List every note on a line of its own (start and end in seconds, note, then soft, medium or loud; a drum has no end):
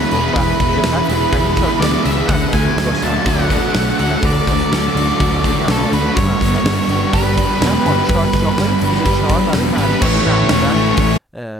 0.00 0.13 E3 medium
0.00 0.85 E3 medium
0.00 0.59 G#3 medium
0.00 0.11 B3 medium
0.00 0.60 B3 medium
0.00 0.86 E4 medium
0.00 0.13 G#4 medium
0.00 0.37 G#4 medium
0.00 2.26 G#4 medium
0.00 0.32 B4 medium
0.00 2.26 E5 medium
0.00 2.26 B5 medium
0.11 0.28 E1 medium
0.11 0.83 B3 medium
0.11 1.32 G#4 medium
0.11 open hi-hat soft
0.34 0.51 E1 medium
0.34 1.58 E2 medium
0.34 0.83 E3 medium
0.34 1.84 B4 medium
0.34 kick loud
0.34 open hi-hat medium
0.60 0.76 E1 medium
0.60 1.81 G#3 medium
0.60 1.80 B3 medium
0.60 kick medium
0.60 open hi-hat medium
0.84 1.00 E1 medium
0.84 2.06 E3 medium
0.84 1.32 B3 medium
0.84 snare medium
0.84 open hi-hat medium
1.09 1.24 E1 medium
1.09 1.57 E4 medium
1.09 2.30 G#4 medium
1.09 open hi-hat medium
1.33 1.64 E1 loud
1.33 2.04 B3 medium
1.33 2.04 G#4 medium
1.33 kick loud
1.33 open hi-hat medium
1.57 2.30 E3 medium
1.57 2.30 E4 medium
1.57 kick medium
1.57 open hi-hat medium
1.80 1.96 D2 medium
1.80 2.30 G#3 medium
1.80 2.30 B3 medium
1.80 2.04 D5 medium
1.80 snare loud
1.80 open hi-hat medium
2.05 2.21 C#2 medium
2.05 2.30 B3 medium
2.05 2.30 G#4 medium
2.05 2.30 E5 medium
2.05 open hi-hat medium
2.28 2.44 D2 medium
2.28 3.51 D3 medium
2.28 3.50 D3 medium
2.28 6.13 A4 medium
2.28 2.53 F#5 medium
2.28 6.13 F#5 medium
2.28 4.21 D6 medium
2.28 kick loud
2.28 open hi-hat medium
2.53 2.69 D2 medium
2.53 3.75 A3 medium
2.53 3.73 A3 medium
2.53 3.03 G#5 medium
2.53 kick medium
2.53 open hi-hat medium
2.77 2.92 D2 loud
2.77 3.99 F#3 medium
2.77 3.26 D4 medium
2.77 snare medium
2.77 open hi-hat medium
3.02 3.18 D2 medium
3.02 3.50 D4 medium
3.02 4.24 F#4 medium
3.02 3.26 A5 loud
3.02 open hi-hat medium
3.26 3.57 D2 medium
3.26 4.01 D4 medium
3.26 3.98 F#4 medium
3.26 3.99 F#5 loud
3.26 kick loud
3.26 open hi-hat medium
3.50 4.23 D3 medium
3.50 4.96 D4 medium
3.50 kick medium
3.50 open hi-hat medium
3.74 3.91 B1 medium
3.74 4.47 A3 medium
3.74 4.48 A3 medium
3.74 snare loud
3.74 open hi-hat medium
3.99 4.15 D2 medium
3.99 4.73 D4 medium
3.99 5.19 F#4 medium
3.99 4.25 F#5 medium
3.99 open hi-hat medium
4.23 4.39 D2 medium
4.23 5.44 D3 medium
4.23 5.45 D3 medium
4.23 5.73 D5 medium
4.23 6.15 C#6 medium
4.23 kick loud
4.23 open hi-hat medium
4.47 4.63 D2 loud
4.47 5.67 A3 medium
4.47 5.69 A3 medium
4.47 kick medium
4.47 open hi-hat medium
4.72 4.87 D2 loud
4.72 5.92 F#3 medium
4.72 5.22 D4 medium
4.72 snare loud
4.72 open hi-hat medium
4.95 5.11 D2 medium
4.95 5.45 D4 medium
4.95 6.17 F#4 medium
4.95 open hi-hat medium
5.20 5.50 D2 medium
5.20 5.93 D4 medium
5.20 5.93 F#4 medium
5.20 kick loud
5.20 open hi-hat medium
5.44 6.18 D3 medium
5.44 6.90 D4 medium
5.44 kick medium
5.44 open hi-hat medium
5.68 5.83 B1 medium
5.68 6.17 A3 medium
5.68 6.18 A3 medium
5.68 5.93 A4 medium
5.68 snare loud
5.68 open hi-hat medium
5.92 6.08 D2 medium
5.92 6.66 D4 medium
5.92 6.17 F#4 medium
5.92 6.18 B4 medium
5.92 open hi-hat medium
6.16 6.32 G1 loud
6.16 7.38 G2 medium
6.16 6.65 G3 medium
6.16 9.99 B4 medium
6.16 7.16 C#5 medium
6.16 9.99 G5 medium
6.16 kick loud
6.16 open hi-hat medium
6.41 6.56 G1 medium
6.41 7.61 B3 medium
6.41 7.60 B3 medium
6.41 kick medium
6.41 open hi-hat medium
6.53 snare soft
6.64 6.80 G1 loud
6.64 7.86 G3 medium
6.64 7.13 D4 medium
6.64 snare loud
6.64 open hi-hat medium
6.88 7.04 G1 medium
6.88 7.36 D4 medium
6.88 8.11 G4 medium
6.88 open hi-hat medium
7.13 7.44 G1 medium
7.13 7.86 D4 medium
7.13 7.84 G4 medium
7.13 9.51 B4 medium
7.13 kick loud
7.13 open hi-hat medium
7.38 8.59 G3 medium
7.38 8.58 D4 medium
7.38 kick medium
7.38 open hi-hat medium
7.61 7.77 E1 loud
7.61 8.32 B3 medium
7.61 8.34 B3 medium
7.61 snare loud
7.61 open hi-hat medium
7.86 8.01 G1 medium
7.86 8.58 D4 medium
7.86 9.05 G4 medium
7.86 open hi-hat soft
8.09 8.25 G1 loud
8.09 9.31 G2 medium
8.09 8.57 G3 medium
8.09 kick loud
8.09 open hi-hat medium
8.33 8.49 G1 medium
8.33 9.54 B3 medium
8.33 9.55 B3 medium
8.33 kick medium
8.33 open hi-hat medium
8.58 8.73 G1 loud
8.58 9.79 G3 medium
8.58 9.07 D4 medium
8.58 snare medium
8.58 open hi-hat medium
8.82 8.97 G1 medium
8.82 9.30 D4 medium
8.82 10.04 G4 medium
8.82 open hi-hat medium
8.94 snare soft
9.05 9.36 G1 medium
9.05 9.80 D4 medium
9.05 9.77 G4 medium
9.05 kick medium
9.05 open hi-hat medium
9.29 10.04 G3 medium
9.29 10.03 D4 medium
9.29 kick medium
9.29 open hi-hat medium
9.53 9.69 E1 loud
9.53 10.03 B3 medium
9.53 10.04 B3 medium
9.53 snare loud
9.53 open hi-hat medium
9.76 9.93 G#1 medium
9.76 10.03 G4 medium
9.76 10.02 B4 medium
9.76 open hi-hat medium
9.81 10.04 D4 medium
10.02 10.18 A1 loud
10.02 11.18 A2 medium
10.02 10.49 A2 loud
10.02 11.18 E3 medium
10.02 10.29 E3 medium
10.02 11.18 A3 loud
10.02 11.18 C#4 medium
10.02 11.18 C#4 loud
10.02 11.18 A4 medium
10.02 10.99 C#5 loud
10.02 11.18 G#5 medium
10.02 kick loud
10.02 crash loud
10.06 10.27 A3 loud
10.06 11.18 E4 loud
10.27 10.43 A1 loud
10.27 10.50 E3 medium
10.27 10.53 A3 medium
10.49 10.67 E1 loud
10.49 10.97 A2 medium
10.49 10.77 E3 medium
10.49 snare loud
10.49 open hi-hat medium
10.53 10.75 A3 medium
10.75 10.91 A1 medium
10.75 11.18 A2 medium
10.75 10.98 E3 medium
10.75 11.01 A3 medium
10.97 11.14 A1 loud
10.97 11.18 A2 loud
10.97 11.18 E3 loud
10.97 11.18 C#5 loud
10.97 kick loud
10.97 open hi-hat medium
11.01 11.18 A3 loud